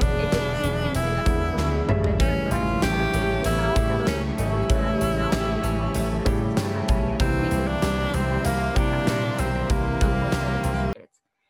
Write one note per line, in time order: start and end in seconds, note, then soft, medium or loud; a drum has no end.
0.00 0.24 E1 medium
0.00 1.26 D3 medium
0.00 1.26 G#3 medium
0.00 1.26 B3 medium
0.00 0.95 D4 loud
0.00 1.27 E4 medium
0.00 1.85 G#4 medium
0.00 0.48 C#5 medium
0.00 10.93 E5 medium
0.00 1.85 B5 medium
0.00 kick medium
0.00 closed hi-hat medium
0.32 0.55 E1 medium
0.32 snare loud
0.32 closed hi-hat medium
0.63 0.86 E1 medium
0.63 closed hi-hat medium
0.95 1.17 E1 loud
0.95 1.85 E4 medium
0.95 closed hi-hat medium
1.26 1.49 E2 medium
1.26 1.84 D3 medium
1.26 1.85 G#3 medium
1.26 1.85 B3 medium
1.26 1.85 E4 medium
1.26 kick medium
1.26 closed hi-hat medium
1.57 1.80 D2 medium
1.57 snare soft
1.88 2.34 A1 medium
1.88 2.88 C#3 medium
1.88 2.89 G3 medium
1.88 2.89 A3 medium
1.88 7.16 G4 medium
1.88 2.89 E5 medium
1.88 7.16 A5 medium
1.88 7.16 C#6 medium
1.88 mid tom medium
2.04 floor tom medium
2.20 4.69 E3 medium
2.20 2.54 C#4 medium
2.20 kick loud
2.20 closed hi-hat medium
2.51 2.73 A1 medium
2.51 3.12 C#4 medium
2.51 2.83 F4 medium
2.51 closed hi-hat medium
2.82 3.05 A1 medium
2.82 3.75 G4 medium
2.82 3.41 G4 loud
2.82 snare medium
2.82 closed hi-hat medium
3.13 3.36 A1 medium
3.13 4.37 C#4 medium
3.13 closed hi-hat medium
3.44 3.67 A1 loud
3.44 4.06 A3 medium
3.44 4.04 E4 medium
3.44 closed hi-hat medium
3.75 3.99 A2 medium
3.75 4.34 C#3 medium
3.75 4.34 G3 medium
3.75 4.35 A3 medium
3.75 4.35 E4 medium
3.75 5.32 G4 medium
3.75 kick medium
3.75 closed hi-hat medium
4.07 4.30 C#2 medium
4.07 5.94 A3 medium
4.07 4.22 C#4 medium
4.07 snare loud
4.07 closed hi-hat medium
4.38 4.61 G#1 medium
4.38 5.00 C#4 medium
4.38 6.23 E4 medium
4.38 closed hi-hat medium
4.69 4.92 A1 loud
4.69 5.47 C#3 medium
4.69 7.19 E3 medium
4.69 5.48 G3 medium
4.69 5.48 A3 medium
4.69 5.48 C#4 medium
4.69 kick loud
4.69 closed hi-hat medium
5.01 5.23 A1 medium
5.01 5.62 C#4 medium
5.01 closed hi-hat medium
5.32 5.55 A1 medium
5.32 6.26 G4 medium
5.32 snare loud
5.32 closed hi-hat medium
5.63 5.86 A1 medium
5.63 6.87 C#4 medium
5.63 closed hi-hat medium
5.94 6.17 A1 loud
5.94 6.56 A3 medium
5.94 closed hi-hat medium
6.25 6.49 A2 medium
6.25 6.84 C#3 medium
6.25 6.84 G3 medium
6.25 6.85 A3 medium
6.25 6.85 E4 medium
6.25 7.82 G4 medium
6.25 kick medium
6.25 closed hi-hat medium
6.57 6.80 G2 medium
6.57 7.26 A3 medium
6.57 6.86 G5 medium
6.57 snare loud
6.57 closed hi-hat medium
6.88 7.11 B1 medium
6.88 7.26 C#4 medium
6.88 7.17 A5 medium
6.88 kick medium
6.88 closed hi-hat medium
7.19 7.42 C2 loud
7.19 7.97 C3 medium
7.19 9.69 E3 medium
7.19 7.98 G3 medium
7.19 7.98 A#3 medium
7.19 7.69 C4 loud
7.19 7.98 E4 medium
7.19 10.93 G4 medium
7.19 10.93 A#5 medium
7.19 10.93 C6 medium
7.19 kick loud
7.19 closed hi-hat medium
7.51 7.74 C2 medium
7.51 8.13 C4 medium
7.51 closed hi-hat medium
7.67 8.16 D4 loud
7.82 8.05 C2 medium
7.82 8.76 G4 medium
7.82 snare loud
7.82 closed hi-hat medium
8.14 8.36 C2 medium
8.14 9.38 C4 medium
8.14 8.47 C4 medium
8.14 closed hi-hat medium
8.45 8.67 C2 loud
8.45 9.06 A#3 medium
8.45 8.79 A#3 medium
8.45 closed hi-hat medium
8.76 9.34 C3 medium
8.76 8.99 C3 medium
8.76 9.34 G3 medium
8.76 9.35 A#3 medium
8.76 9.41 D4 loud
8.76 9.35 E4 medium
8.76 10.32 G4 medium
8.76 kick medium
8.76 closed hi-hat medium
9.07 9.30 A#2 medium
9.07 10.93 A#3 medium
9.07 snare medium
9.07 closed hi-hat medium
9.38 9.61 B1 medium
9.38 10.01 C4 medium
9.38 9.73 C4 medium
9.38 closed hi-hat medium
9.69 9.92 C2 loud
9.69 10.48 C3 medium
9.69 10.93 E3 medium
9.69 10.48 G3 medium
9.69 10.48 A#3 medium
9.69 10.93 A#3 medium
9.69 10.48 E4 medium
9.69 kick loud
9.69 closed hi-hat medium
10.01 10.24 C2 medium
10.01 10.63 C4 medium
10.01 kick medium
10.01 closed hi-hat medium
10.32 10.55 C2 medium
10.32 10.93 G4 medium
10.32 snare loud
10.32 closed hi-hat medium
10.63 10.86 C2 medium
10.63 10.93 C4 medium
10.63 closed hi-hat medium